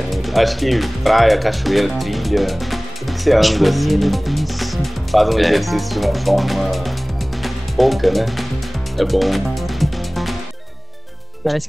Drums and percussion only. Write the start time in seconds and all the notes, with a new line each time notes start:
0.01 closed hi-hat
0.12 kick, closed hi-hat
0.24 snare, closed hi-hat
0.36 kick, closed hi-hat
0.48 snare, closed hi-hat
0.59 closed hi-hat
0.71 snare, closed hi-hat
0.83 snare, clap, closed hi-hat
0.94 kick, closed hi-hat
1.06 snare, closed hi-hat
1.18 kick, closed hi-hat
1.30 closed hi-hat
1.42 closed hi-hat
1.54 kick, closed hi-hat
1.66 snare, closed hi-hat
1.77 clap, closed hi-hat
1.89 closed hi-hat
2.01 closed hi-hat
2.13 snare, closed hi-hat
2.25 kick, closed hi-hat
2.37 snare, closed hi-hat
2.48 closed hi-hat
2.60 snare, closed hi-hat
2.72 snare, clap, closed hi-hat
2.84 closed hi-hat
2.96 closed hi-hat
3.08 snare, closed hi-hat
3.19 closed hi-hat
3.31 kick, closed hi-hat
3.43 kick, closed hi-hat
3.55 snare, closed hi-hat
3.66 snare, clap, closed hi-hat
3.78 closed hi-hat
3.90 kick, closed hi-hat
4.01 snare, closed hi-hat
4.13 kick, closed hi-hat
4.25 snare, closed hi-hat
4.37 closed hi-hat
4.49 snare, closed hi-hat
4.61 snare, clap, closed hi-hat
4.73 kick, closed hi-hat
4.84 snare, closed hi-hat
4.96 kick, closed hi-hat
5.08 closed hi-hat
5.20 closed hi-hat
5.32 kick, closed hi-hat
5.43 snare, closed hi-hat
5.55 clap, closed hi-hat
5.67 closed hi-hat
5.79 closed hi-hat
5.91 snare, closed hi-hat
6.02 kick, closed hi-hat
6.14 snare, closed hi-hat
6.26 closed hi-hat
6.38 snare, closed hi-hat
6.50 snare, clap, closed hi-hat
6.61 closed hi-hat
6.73 closed hi-hat
6.85 snare, closed hi-hat
6.97 closed hi-hat
7.09 kick, closed hi-hat
7.21 kick, closed hi-hat
7.33 snare, closed hi-hat
7.45 snare, clap, closed hi-hat
7.56 closed hi-hat
7.68 kick, closed hi-hat
7.80 snare, closed hi-hat
7.91 kick, closed hi-hat
8.04 snare, closed hi-hat
8.15 closed hi-hat
8.27 snare, closed hi-hat
8.39 snare, clap, closed hi-hat
8.51 kick, closed hi-hat
8.62 snare, closed hi-hat
8.74 kick, closed hi-hat
8.86 closed hi-hat
8.98 closed hi-hat
9.10 kick, closed hi-hat
9.22 snare, closed hi-hat
9.33 clap, closed hi-hat
9.45 closed hi-hat
9.57 closed hi-hat
9.69 snare, closed hi-hat
9.80 kick, closed hi-hat
9.92 snare, closed hi-hat
10.04 closed hi-hat
10.16 snare, closed hi-hat
10.28 snare, clap, closed hi-hat
10.39 closed hi-hat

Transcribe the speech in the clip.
é muito. Acho que praia, cachoeira, trilha, tudo que você anda cachoeira, assim. Isso. Faz um é. exercício de uma forma pouca, né? É bom. Parece